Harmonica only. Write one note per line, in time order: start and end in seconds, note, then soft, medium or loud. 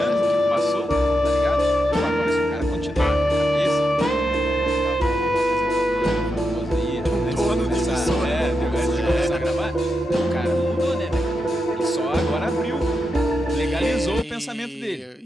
0.00 0.85 D5 medium
0.91 1.89 D5 medium
1.93 2.57 A#4 medium
3.00 3.07 A4 medium
3.00 3.08 B4 medium
3.00 3.96 D5 loud
4.01 4.98 C5 medium
5.01 6.33 B4 medium
14.17 14.23 A#4 medium